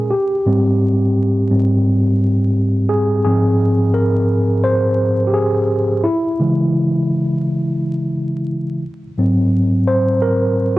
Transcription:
Already playing: A#2 G#3 C#4 G#4 A#4
0.11 G4
0.46 G#2 G3 C4
1.50 G#2 G3 C4
2.89 G#4
3.24 G#2 F3 C4 G#4
3.94 A#4
4.64 C5
5.27 G4
5.33 G#4
6.04 E4
6.39 C#3 E3 G#3
9.18 G#2 F#3 C4
9.87 C5
10.22 A#4

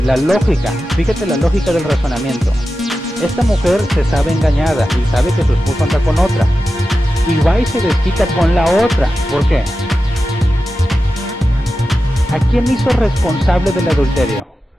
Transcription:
Already playing: C#4 A#4 G#5
0.04 A#2
0.16 A#3, open hi-hat
0.29 A#3, closed hi-hat
0.41 A#2, kick, closed hi-hat
0.54 A#2
0.66 open hi-hat
0.79 F3, closed hi-hat
0.91 A#2, kick, clap, closed hi-hat
1.04 A#2
1.16 A#3, open hi-hat
1.29 A#3, closed hi-hat
1.41 A#2, kick, closed hi-hat
1.54 A#2
1.66 open hi-hat
1.79 F3, closed hi-hat
1.91 A#2, kick, clap, closed hi-hat
2.04 A#2
2.16 A#3, clap, open hi-hat
2.29 A#3, closed hi-hat
2.41 A#2, kick, closed hi-hat
2.54 A#2
2.66 open hi-hat
2.79 A#3, closed hi-hat
2.91 A#3, clap, closed hi-hat
3.04 A#3
3.16 A#3, open hi-hat
3.29 G#2, closed hi-hat
3.41 G2 G3 F4 A#4, kick, closed hi-hat, crash
3.54 A#2
3.63 G2 G5, open hi-hat
3.79 G2, closed hi-hat
3.91 kick, clap, closed hi-hat
4.04 A2
4.16 G1, open hi-hat
4.29 A2, closed hi-hat, mid tom
4.41 G2, kick, closed hi-hat
4.54 A#2
4.66 G2, open hi-hat
4.79 G2, closed hi-hat
4.91 kick, clap, closed hi-hat
5.04 A2
5.16 G1, open hi-hat
5.29 A2, closed hi-hat
5.41 G2, kick, closed hi-hat
5.54 A#2
5.66 G2, open hi-hat
5.79 G2, closed hi-hat
5.91 kick, clap, closed hi-hat
6.04 A2
6.16 G1, open hi-hat
6.29 A2, closed hi-hat
6.41 G2, kick, closed hi-hat
6.54 A#2
6.66 G2, open hi-hat
6.79 G2, closed hi-hat
6.91 kick, clap, closed hi-hat
7.04 A2
7.16 G1, open hi-hat
7.29 A2, closed hi-hat
7.41 G2, kick, closed hi-hat
7.54 A#2
7.66 G2, open hi-hat
7.79 G2, closed hi-hat
7.91 kick, clap, closed hi-hat
8.04 A2
8.16 G1, open hi-hat
8.29 A2, closed hi-hat, mid tom
8.41 G2, kick, closed hi-hat
8.54 A#2
8.66 G2, open hi-hat
8.79 G2, closed hi-hat
8.91 kick, clap, closed hi-hat
9.04 A2
9.16 G1, open hi-hat
9.29 A2, closed hi-hat
9.41 G2, kick, closed hi-hat
9.54 A#2
9.66 G2, open hi-hat
9.79 G2, closed hi-hat
9.91 kick, clap, closed hi-hat
10.04 A2
10.16 G1, clap, open hi-hat
10.29 A2, closed hi-hat
10.41 G2, kick, closed hi-hat
10.54 A#2
10.66 open hi-hat
10.79 F2, closed hi-hat
10.91 A#2, kick, clap, closed hi-hat
11.04 G2
11.16 G3, open hi-hat
11.29 A#3, closed hi-hat
11.41 A#2 G#3 C#4 A#4, kick, closed hi-hat
11.54 C#3
11.66 A#2, open hi-hat
11.79 A#2, closed hi-hat
11.88 A#2 A#4, kick, clap, closed hi-hat
12.04 C3
12.16 A#1, open hi-hat
12.29 C3, closed hi-hat, mid tom
12.41 A#2 G#5, kick, closed hi-hat
12.54 C#3
12.66 A#2, open hi-hat
12.79 A#2, closed hi-hat
12.91 A#2, kick, clap, closed hi-hat
13.04 C3
13.16 A#1, open hi-hat
13.29 C3, closed hi-hat
13.41 A#2, kick, closed hi-hat
13.54 C#3
13.66 A#2, open hi-hat
13.79 A#2, closed hi-hat
13.91 A#2, kick, clap, closed hi-hat
14.04 C3
14.16 A#1, open hi-hat
14.29 C3, closed hi-hat

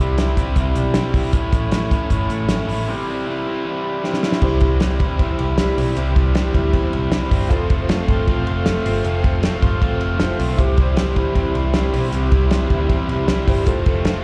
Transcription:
Already playing: C3 E4
0.00 C2 G3 C4 E4
0.18 C3 G3 C4 E4, snare, closed hi-hat
0.37 G3 C4 E4, kick, closed hi-hat
0.56 C2 C3 G3 C4 E4, kick, closed hi-hat
0.75 B1 G3, closed hi-hat
0.94 C3 G3 C4 E4, snare, closed hi-hat
1.13 G3 C4 E4, kick, open hi-hat
1.33 A1 A2 E3 A3 C#4 E4, kick, closed hi-hat
1.52 A1 A3 C#4 E4, kick, closed hi-hat
1.71 A2 E3 A3 C#4 E4, snare, closed hi-hat
1.90 A3 C#4 E4, kick, closed hi-hat
2.10 G1 E3 A3 C#4 E4, kick, closed hi-hat
2.30 A1 A3, closed hi-hat
2.49 A2 E3 A3 C#4 E4, snare, closed hi-hat
2.68 A1 A3 C#4 E4, open hi-hat
2.88 C3 E3 G3 C4 E4
3.07 G3 C4 E4
3.26 C3 E3 G3 C4 E4
3.46 G3 C4 E4
3.65 E3 G3 C4 E4
3.85 G3
4.04 C3 E3 G3 C4 E4, snare
4.13 snare
4.23 G3 C4 E4, snare
4.32 snare
4.41 C2 C3 E3 G3 C4 E4 G4 C5 E5 C6, kick, crash
4.60 C2 G3, kick, ride
4.80 E3 G3 C4 E4, snare, ride
5.00 D2 E4, kick, ride
5.19 E2 C3 E3 G3 C4 E4, kick, ride
5.39 C2 E4, ride
5.57 E3 G3 C4 E4, snare, ride
5.76 B1 G3 C4 E4, open hi-hat, ride
5.96 C2 C3 E3 G3 C4 E4, hi-hat pedal, ride
6.16 C2 G3, kick, ride
6.35 E3 G3 C4 E4, snare, ride
6.54 D2 E4, kick, ride
6.73 E2 C3 E3 G3 C4 E4, kick, ride
6.93 C2 E4, ride
7.12 E3 G3 C4 E4, snare, ride
7.31 G1 G3 C4 E4, kick, open hi-hat, ride
7.49 F1 F2 F3 A3 C4 F4 A4 C5 F5, kick, hi-hat pedal, ride
7.70 F1 A3, kick, ride
7.89 F3 A3 C4 F4, snare, ride
8.08 G1 F4, kick, ride
8.28 A1 F3 A3 C4 F4, kick, ride
8.47 F1 F4, ride
8.66 F3 A3 C4 F4, snare, ride
8.85 G1 A3 C4 F4, open hi-hat, ride
9.04 F1 F2 F3 A3 C4 F4, hi-hat pedal, ride
9.24 F1 A3, kick, ride
9.43 F3 A3 C4 F4, snare, ride
9.62 G1 F4, kick, ride
9.81 A1 F3 A3 C4 F4, kick, ride
10.01 F1 F4, ride
10.19 F3 A3 C4 F4 A4 C5, snare, ride
10.38 B1 A3 C4 F4, open hi-hat, ride
10.57 C2 C3 E3 G3 C4 E4 G4 C5 E5, kick, hi-hat pedal, ride
10.77 C2 G3 C4 E4, kick, ride
10.97 E3 G3 C4 E4, snare, ride
11.16 D2 E4, kick, ride
11.35 E2 C3 E3 G3 C4 E4, kick, ride
11.55 C2 E4, ride
11.73 E3 G3 C4 E4, snare, ride
11.93 B1 G3 C4 E4, open hi-hat, ride
12.11 C2 C3 E3 G3 C4 E4, hi-hat pedal, ride
12.31 C2 G3 C4 E4, kick, ride
12.50 E3 G3 C4 E4, snare, ride
12.70 D2 E4, kick, ride
12.89 E2 C3 E3 G3 C4 E4, kick, ride
13.09 C2 E4, ride
13.27 E3 G3 C4 E4, snare, ride
13.46 G1 G3 C4 E4 G4 C5, kick, open hi-hat, ride
13.65 F1 F2 F3 A3 C4 F4 A4 C5 F5 C6, kick, hi-hat pedal, ride
13.85 F1 A3 C4 F4, kick, ride
14.04 F3 A3 C4 F4, snare, ride

